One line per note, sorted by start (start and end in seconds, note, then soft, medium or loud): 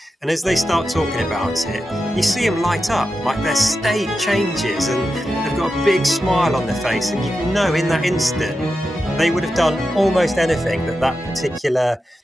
0.43 0.55 E2 medium
0.43 1.85 B3 medium
0.43 1.86 E4 soft
0.43 0.58 B4 medium
0.43 1.87 E5 medium
0.47 0.55 E1 medium
0.47 0.69 E2 medium
0.47 0.81 G#3 medium
0.47 0.59 G#4 medium
0.47 0.81 G#5 medium
0.58 0.72 E4 soft
0.58 0.71 G#4 medium
0.71 0.79 E1 medium
0.71 0.80 E2 medium
0.71 0.93 E2 medium
0.71 0.84 G#4 medium
0.71 0.84 B4 medium
0.82 0.95 B3 medium
0.82 0.96 E4 medium
0.82 0.95 G#4 medium
0.82 0.95 B5 medium
0.95 1.03 E1 medium
0.95 1.17 E2 medium
0.95 1.03 E2 medium
0.95 1.21 C#4 medium
0.95 1.07 G#4 medium
0.95 1.07 B4 medium
0.95 1.19 C#6 loud
1.07 1.20 E4 medium
1.07 1.19 G#4 medium
1.19 1.27 E1 medium
1.19 1.27 E2 medium
1.19 1.41 E2 medium
1.19 1.31 D#4 medium
1.19 1.32 G#4 medium
1.19 1.32 B4 medium
1.19 1.31 D#6 medium
1.31 1.45 C#4 medium
1.31 1.44 E4 soft
1.31 1.43 G#4 medium
1.31 1.43 C#6 medium
1.43 1.51 E1 medium
1.43 1.51 E2 medium
1.43 1.65 E2 medium
1.43 1.67 B3 medium
1.43 1.55 G#4 medium
1.43 1.55 B4 medium
1.43 1.67 B5 medium
1.56 1.68 E4 medium
1.56 1.68 G#4 medium
1.67 1.75 E1 medium
1.67 1.89 E2 medium
1.67 1.76 E2 medium
1.67 1.75 A3 medium
1.67 1.80 G#4 medium
1.67 1.80 B4 medium
1.67 1.91 A5 medium
1.80 1.92 E4 medium
1.80 1.92 G#4 medium
1.86 3.29 B3 medium
1.86 3.29 E4 medium
1.86 3.30 E5 soft
1.91 1.99 G#1 medium
1.91 2.13 G#2 medium
1.91 1.99 G#2 medium
1.91 2.29 G#3 medium
1.91 2.03 G#4 medium
1.91 2.03 B4 medium
1.91 2.27 G#5 medium
2.04 2.16 E4 soft
2.04 2.16 G#4 medium
2.15 2.23 G#1 medium
2.15 2.37 G#2 medium
2.15 2.24 G#2 medium
2.15 2.28 G#4 medium
2.15 2.28 B4 medium
2.28 2.39 F#3 medium
2.28 2.40 E4 medium
2.28 2.40 G#4 medium
2.28 2.39 F#5 medium
2.39 2.48 G#1 medium
2.39 2.61 G#2 medium
2.39 2.48 G#2 medium
2.39 2.75 E3 medium
2.39 2.51 G#4 medium
2.39 2.51 B4 medium
2.39 2.75 E5 loud
2.52 2.64 E4 medium
2.52 2.64 G#4 medium
2.63 2.72 G#1 medium
2.63 2.85 G#2 medium
2.63 2.71 G#2 medium
2.63 2.76 G#4 medium
2.63 2.76 B4 medium
2.75 2.87 F#3 medium
2.75 2.88 E4 medium
2.75 2.88 G#4 medium
2.75 2.87 F#5 medium
2.86 2.96 G#1 medium
2.86 2.95 G#2 medium
2.86 3.09 G#2 medium
2.86 3.22 G#3 medium
2.86 2.99 G#4 medium
2.86 2.99 B4 medium
2.86 3.23 G#5 loud
3.00 3.12 E4 medium
3.00 3.12 G#4 medium
3.11 3.20 G#1 medium
3.11 3.19 G#2 medium
3.11 3.33 G#2 medium
3.11 3.24 G#4 medium
3.11 3.24 B4 medium
3.22 3.27 B3 medium
3.22 3.36 E4 medium
3.22 3.35 G#4 medium
3.22 3.36 B5 loud
3.31 4.72 A3 medium
3.31 4.73 E4 medium
3.31 4.73 E5 medium
3.35 3.44 A1 medium
3.35 3.43 A2 medium
3.35 3.57 A2 medium
3.35 3.73 C#4 loud
3.35 3.47 C#4 medium
3.35 3.47 A4 medium
3.35 3.71 C#6 medium
3.47 3.60 E4 medium
3.47 3.59 C#5 medium
3.58 3.68 A1 medium
3.58 3.67 A2 medium
3.58 3.81 A2 medium
3.58 3.72 C#4 medium
3.58 3.71 A4 medium
3.71 3.83 E4 medium
3.71 3.82 E4 medium
3.71 3.83 C#5 medium
3.71 3.76 E6 medium
3.83 3.92 A1 medium
3.83 3.91 A2 medium
3.83 4.04 A2 medium
3.83 3.95 C#4 medium
3.83 3.91 F#4 medium
3.83 3.94 A4 medium
3.83 3.91 F#6 loud
3.95 4.07 E4 medium
3.95 4.07 C#5 medium
4.06 4.16 A1 medium
4.06 4.14 A2 medium
4.06 4.28 A2 medium
4.06 4.19 C#4 medium
4.06 4.18 G#4 medium
4.06 4.19 A4 medium
4.06 4.18 G#6 medium
4.18 4.31 E4 medium
4.18 4.32 F#4 medium
4.18 4.30 C#5 medium
4.18 4.31 F#6 loud
4.30 4.39 A1 medium
4.30 4.52 A2 medium
4.30 4.38 A2 medium
4.30 4.42 C#4 medium
4.30 4.53 E4 medium
4.30 4.41 A4 medium
4.30 4.55 E6 loud
4.42 4.55 E4 medium
4.42 4.54 C#5 medium
4.54 4.63 A1 medium
4.54 4.62 A2 medium
4.54 4.76 A2 medium
4.54 4.67 C#4 medium
4.54 4.79 D#4 medium
4.54 4.67 A4 medium
4.54 4.79 D#6 medium
4.67 4.79 E4 medium
4.67 4.79 C#5 medium
4.74 6.15 A3 medium
4.74 5.13 C#4 loud
4.74 6.15 E4 medium
4.74 6.16 E5 medium
4.78 4.86 C#2 medium
4.78 4.86 C#3 medium
4.78 5.00 C#3 medium
4.78 4.90 C#4 medium
4.78 4.89 A4 medium
4.78 5.14 C#6 loud
4.89 5.03 E4 medium
4.89 5.02 C#5 medium
5.01 5.10 C#2 medium
5.01 5.24 C#3 medium
5.01 5.10 C#3 medium
5.01 5.14 C#4 medium
5.01 5.13 A4 medium
5.13 5.18 B3 medium
5.13 5.26 E4 medium
5.13 5.25 C#5 medium
5.13 5.20 B5 medium
5.25 5.34 C#2 medium
5.25 5.47 C#3 medium
5.25 5.33 C#3 medium
5.25 5.60 A3 medium
5.25 5.37 C#4 medium
5.25 5.36 A4 medium
5.25 5.62 A5 loud
5.36 5.50 E4 medium
5.36 5.49 C#5 medium
5.49 5.58 C#2 medium
5.49 5.71 C#3 medium
5.49 5.57 C#3 medium
5.49 5.62 C#4 medium
5.49 5.61 A4 medium
5.61 5.73 B3 medium
5.61 5.74 E4 medium
5.61 5.73 C#5 medium
5.61 5.74 B5 medium
5.72 5.82 C#2 medium
5.72 5.94 C#3 medium
5.72 5.81 C#3 medium
5.72 6.07 C#4 medium
5.72 5.85 C#4 medium
5.72 5.84 A4 medium
5.72 6.09 C#6 loud
5.85 5.98 E4 medium
5.85 5.97 C#5 medium
5.96 6.06 C#2 medium
5.96 6.18 C#3 medium
5.96 6.05 C#3 medium
5.96 6.10 C#4 medium
5.96 6.09 A4 medium
6.08 6.13 E4 medium
6.08 6.21 E4 medium
6.08 6.21 C#5 medium
6.08 6.15 E6 loud
6.18 6.29 B1 medium
6.18 6.42 B2 medium
6.18 6.29 B2 medium
6.18 6.56 E3 loud
6.18 7.58 D#4 medium
6.18 6.32 F#4 medium
6.18 7.59 B4 medium
6.22 6.32 B4 medium
6.22 6.57 E5 loud
6.33 6.45 D#4 medium
6.33 6.45 D#5 medium
6.44 6.53 B1 medium
6.44 6.53 B2 medium
6.44 6.66 B2 medium
6.44 6.57 F#4 medium
6.44 6.56 B4 medium
6.57 6.62 F#3 medium
6.57 6.69 D#4 medium
6.57 6.68 D#5 medium
6.57 6.69 F#5 medium
6.68 6.76 B1 medium
6.68 6.90 B2 medium
6.68 6.77 B2 medium
6.68 6.76 G#3 medium
6.68 6.80 F#4 medium
6.68 6.79 B4 medium
6.68 6.93 G#5 loud
6.81 6.92 D#4 medium
6.81 6.92 D#5 medium
6.92 7.01 B1 medium
6.92 7.14 B2 medium
6.92 7.00 B2 medium
6.92 7.02 A3 medium
6.92 7.04 F#4 medium
6.92 7.04 B4 medium
6.92 7.04 A5 loud
7.03 7.15 G#3 medium
7.03 7.16 D#4 medium
7.03 7.17 D#5 medium
7.03 7.17 G#5 loud
7.14 7.24 B1 medium
7.14 7.37 B2 medium
7.14 7.25 B2 medium
7.14 7.41 F#3 medium
7.14 7.27 F#4 medium
7.14 7.28 B4 medium
7.14 7.40 F#5 loud
7.28 7.40 D#4 medium
7.28 7.41 D#5 medium
7.39 7.48 B1 medium
7.39 7.61 B2 medium
7.39 7.49 B2 medium
7.39 7.63 E3 medium
7.39 7.52 F#4 medium
7.39 7.52 B4 medium
7.39 7.64 E5 loud
7.52 7.64 D#4 medium
7.52 7.64 D#5 medium
7.61 7.72 D#2 medium
7.61 8.00 D#3 loud
7.61 7.85 D#3 medium
7.61 7.72 D#3 medium
7.61 9.01 D#4 medium
7.61 7.75 F#4 medium
7.61 9.02 B4 medium
7.61 7.75 B4 medium
7.61 7.99 D#5 loud
7.75 7.87 D#4 medium
7.75 7.87 D#5 medium
7.87 7.95 D#2 medium
7.87 7.96 D#3 medium
7.87 8.09 D#3 medium
7.87 8.00 F#4 medium
7.87 7.99 B4 medium
7.99 8.13 C#3 medium
7.99 8.11 D#4 medium
7.99 8.12 C#5 loud
7.99 8.11 D#5 medium
8.11 8.19 D#2 medium
8.11 8.46 B2 medium
8.11 8.20 D#3 medium
8.11 8.33 D#3 medium
8.11 8.23 F#4 medium
8.11 8.22 B4 medium
8.11 8.47 B4 loud
8.23 8.35 D#4 medium
8.23 8.35 D#5 medium
8.34 8.42 D#2 medium
8.34 8.57 D#3 medium
8.34 8.44 D#3 medium
8.34 8.47 F#4 medium
8.34 8.47 B4 medium
8.47 8.57 C#3 medium
8.47 8.59 D#4 medium
8.47 8.59 C#5 medium
8.47 8.59 D#5 medium
8.58 8.66 D#2 medium
8.58 8.96 D#3 medium
8.58 8.81 D#3 medium
8.58 8.67 D#3 medium
8.58 8.70 F#4 medium
8.58 8.70 B4 medium
8.58 8.94 D#5 loud
8.71 8.83 D#4 medium
8.71 8.83 D#5 medium
8.83 8.91 D#2 medium
8.83 8.91 D#3 medium
8.83 9.05 D#3 medium
8.83 8.95 F#4 medium
8.83 8.95 B4 medium
8.94 9.04 F#3 medium
8.94 9.07 D#4 medium
8.94 9.07 D#5 medium
8.94 9.07 F#5 medium
9.03 9.14 C#2 medium
9.03 9.14 C#3 medium
9.03 9.50 G#3 medium
9.03 9.41 G#3 medium
9.03 9.51 E4 medium
9.03 9.53 G#4 medium
9.03 9.43 G#5 loud
9.07 9.29 C#3 medium
9.07 9.18 C#4 medium
9.07 9.18 G#4 medium
9.19 9.31 E4 medium
9.19 9.31 C#5 medium
9.30 9.39 C#2 medium
9.30 9.38 C#3 medium
9.30 9.53 C#3 medium
9.30 9.43 C#4 medium
9.30 9.43 G#4 medium
9.41 9.56 A3 medium
9.41 9.55 E4 medium
9.41 9.55 C#5 medium
9.41 9.55 A5 medium
9.52 9.62 B1 medium
9.52 9.63 B2 medium
9.52 10.00 G#3 medium
9.52 9.79 B3 medium
9.52 9.66 B3 medium
9.52 10.01 E4 medium
9.52 10.01 G#4 medium
9.52 9.66 G#4 medium
9.52 9.78 B5 loud
9.56 9.77 B2 medium
9.67 9.79 E4 medium
9.67 9.79 B4 medium
9.77 9.86 B1 medium
9.77 9.87 B2 medium
9.77 10.01 B2 medium
9.77 9.91 B3 medium
9.77 9.91 C#4 medium
9.77 9.91 G#4 medium
9.77 9.90 C#6 medium
9.90 10.02 B3 medium
9.90 10.03 E4 medium
9.90 10.04 B4 medium
9.90 10.03 B5 medium
10.00 10.11 B1 medium
10.00 10.11 B2 medium
10.00 10.25 B2 medium
10.00 10.17 A3 medium
10.00 10.15 B3 medium
10.00 10.49 D#4 medium
10.00 10.14 F#4 medium
10.00 10.49 B4 medium
10.00 10.15 A5 loud
10.15 10.39 G#3 medium
10.15 10.28 D#4 medium
10.15 10.28 B4 medium
10.15 10.40 G#5 medium
10.27 10.35 B1 medium
10.27 10.35 B2 medium
10.27 10.49 B2 medium
10.27 10.40 B3 medium
10.27 10.40 F#4 medium
10.39 10.44 F#3 medium
10.39 10.53 D#4 soft
10.39 10.52 B4 medium
10.39 10.52 F#5 medium
10.47 11.58 G#3 medium
10.47 11.58 E4 medium
10.47 11.58 B4 medium
10.47 11.51 E5 medium
10.52 10.60 E1 medium
10.52 10.60 E2 medium
10.52 10.74 E2 medium
10.52 11.49 E3 medium
10.52 10.64 B3 medium
10.52 10.64 G#4 medium
10.65 10.77 E4 medium
10.65 10.77 B4 medium
10.77 10.85 E1 medium
10.77 10.85 E2 medium
10.77 11.00 E2 medium
10.77 10.90 B3 medium
10.77 10.89 G#4 medium
10.90 11.02 E4 medium
10.90 11.02 B4 medium
11.02 11.10 E1 medium
11.02 11.24 E2 medium
11.02 11.10 E2 medium
11.02 11.14 B3 medium
11.02 11.36 G#4 medium
11.15 11.27 E4 medium
11.26 11.34 E1 medium
11.26 11.48 E2 medium
11.26 11.34 E2 medium
11.26 11.39 B3 medium
11.39 11.52 E4 medium
11.39 11.51 B4 medium
11.51 11.58 E1 medium
11.51 11.58 E2 medium
11.51 11.58 B3 medium
11.51 11.58 C#5 medium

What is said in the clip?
And as they start talking about it, you see them light up, like their state changes, and they've got a big smile on their face, and you know in that instant they would have done almost anything that that particular